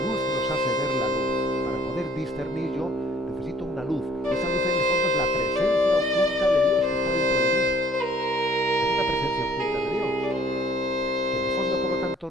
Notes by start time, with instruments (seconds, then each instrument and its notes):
Already playing: harmonium C2 C3, violin C5
4.25 violin D5
4.32 violin C5
5.56 violin D5
6.85 violin C5
7.93 violin C5
8.01 violin A#4
9.60 violin G#4
10.23 violin D5
10.31 violin C5